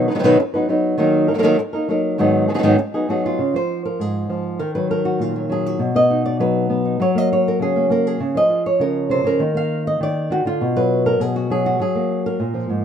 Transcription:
0.08 nylon-string guitar D#3 F#3 B3 D#4 B4
0.15 nylon-string guitar D#3 F#3 B3 D#4 B4
0.19 nylon-string guitar D#3 F#3 B3 D#4 B4
0.23 nylon-string guitar B2 D#3 F#3 B3 D#4 B4
0.39 muted nylon-string guitar stroke
0.54 nylon-string guitar F#3 B3 D#4 B4
0.69 nylon-string guitar F#3 B3 D#4 B4
0.98 nylon-string guitar D#3 F#3 A#3 D#4 A#4
1.28 nylon-string guitar A#3 D#4 A#4
1.34 nylon-string guitar F#3 A#3 D#4 A#4
1.38 nylon-string guitar F#3 A#3 D#4 A#4
1.43 nylon-string guitar D#3 F#3 A#3 D#4 A#4
1.59 muted nylon-string guitar stroke
1.73 nylon-string guitar A#3 D#4 A#4
1.88 nylon-string guitar F#3 A#3 D#4 A#4
2.18 nylon-string guitar G#2 D#3 F#3 B3 D#4 G#4
2.48 nylon-string guitar D#3 F#3 B3 D#4 G#4
2.54 nylon-string guitar D#3 F#3 B3 D#4 G#4
2.59 nylon-string guitar D#3 F#3 B3 D#4 G#4
2.63 nylon-string guitar G#2 D#3 F#3 B3 D#4 G#4
2.78 muted nylon-string guitar stroke
2.94 nylon-string guitar F#3 B3 D#4 G#4
3.09 nylon-string guitar F#3 B3 D#4 F#4 G#4
3.26 nylon-string guitar F4
3.39 nylon-string guitar C#3
3.54 nylon-string guitar F3 C5
3.85 nylon-string guitar A#4
4.00 nylon-string guitar G#2 G#4
4.29 nylon-string guitar F3
4.59 nylon-string guitar D#3 A#4
4.75 nylon-string guitar F#3 B4
4.91 nylon-string guitar A#4
5.05 nylon-string guitar F#4
5.19 nylon-string guitar A#2 F4
5.36 nylon-string guitar F#3
5.49 nylon-string guitar F#3 G#4
5.66 nylon-string guitar F#4
5.79 nylon-string guitar B2
5.95 nylon-string guitar B3 D#5
6.10 nylon-string guitar D#4
6.26 nylon-string guitar D5
6.40 nylon-string guitar F#3 B4
6.69 nylon-string guitar B3
6.85 nylon-string guitar D#4
7.00 nylon-string guitar F#3 C#5
7.15 nylon-string guitar A#3 D#5
7.33 nylon-string guitar C#5
7.48 nylon-string guitar A#4
7.59 nylon-string guitar C#3 G#4
7.76 nylon-string guitar A#3
7.90 nylon-string guitar A#3 A#4
8.07 nylon-string guitar G#4
8.20 nylon-string guitar C#3
8.35 nylon-string guitar F3 D#5
8.50 nylon-string guitar F4
8.66 nylon-string guitar C#5
8.80 nylon-string guitar C#3 A#4
9.10 nylon-string guitar C3 C5
9.24 nylon-string guitar C#3 A#4
9.39 nylon-string guitar D#3 A#3
9.54 nylon-string guitar A#3 F5
9.87 nylon-string guitar D#5
10.00 nylon-string guitar D#3 D5
10.30 nylon-string guitar D#3 F#4
10.45 nylon-string guitar D3 F4
10.61 nylon-string guitar B2
10.76 nylon-string guitar F#3 B4
11.06 nylon-string guitar A#4
11.20 nylon-string guitar B2 G#4
11.36 nylon-string guitar F#4
11.50 nylon-string guitar F#3 G#4
11.66 nylon-string guitar F#4
11.79 nylon-string guitar F#3 G#4
11.95 nylon-string guitar A#3
12.26 nylon-string guitar A#4
12.40 nylon-string guitar A#2
12.54 nylon-string guitar F3
12.69 nylon-string guitar G#2

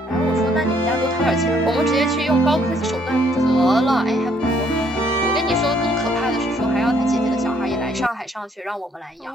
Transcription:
Already playing: grand piano C2 G3 C4 E4
0.09 grand piano F2, cello A3, viola C4, violin A4 C5
0.38 grand piano A3, viola A#3
0.65 viola A3, grand piano F4, cello F4, violin C5 F5
0.92 viola C4, grand piano C4
1.19 grand piano F2, viola A#3, cello E4, violin D5 E5
1.47 grand piano A#3, violin A#4
1.74 cello D4, grand piano A#4, violin D5
2.01 grand piano D4
2.27 grand piano F2, viola A3, cello C4, violin C5
2.54 cello A#3, grand piano C4, violin A#4
2.81 cello A3, viola C4, violin A4 D5, grand piano A4
3.08 cello C4, grand piano F4, violin C5
3.35 grand piano C3, viola A3, cello C4, violin C5
3.62 viola G3, grand piano C4
3.88 viola A3, violin A4, grand piano A4
4.16 grand piano F4
4.42 grand piano D2, cello A#3, viola A#3, violin A#4 D5
4.69 grand piano D4, cello E4, violin E5
4.95 cello G4, grand piano A#4, violin G5
5.23 grand piano F4
5.49 grand piano A#1, viola A#3, cello F4, violin D5 F5
5.77 grand piano D4
6.04 grand piano A#4
6.31 cello D4, grand piano F4, violin D5
6.59 grand piano C2, viola A3, cello C4, violin C5 F5
6.87 grand piano C4
7.15 grand piano A4
7.43 grand piano F4
7.69 grand piano C2, viola G3, violin E5
7.99 grand piano C4

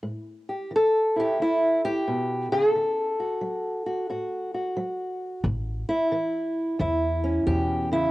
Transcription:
0.03 steel-string acoustic guitar A2
0.49 steel-string acoustic guitar G4
0.71 steel-string acoustic guitar E3
0.76 steel-string acoustic guitar A4
1.16 steel-string acoustic guitar E4 G4
1.40 steel-string acoustic guitar E2 E4
1.85 steel-string acoustic guitar G4
2.07 steel-string acoustic guitar B2
2.52 steel-string acoustic guitar C#3 G#4
2.69 steel-string acoustic guitar A4
2.76 steel-string acoustic guitar D3
3.20 steel-string acoustic guitar F#4
3.41 steel-string acoustic guitar F#3
3.86 steel-string acoustic guitar F#4
4.10 steel-string acoustic guitar A2 F#4
4.54 steel-string acoustic guitar F#4
4.77 steel-string acoustic guitar F#3
5.44 upright bass A1, steel-string acoustic guitar A2
5.89 steel-string acoustic guitar E4
6.12 steel-string acoustic guitar E3
6.79 steel-string acoustic guitar E2 E4, upright bass E2
7.24 steel-string acoustic guitar C#4
7.47 upright bass E2, steel-string acoustic guitar B2 G4
7.91 steel-string acoustic guitar C#3 E4

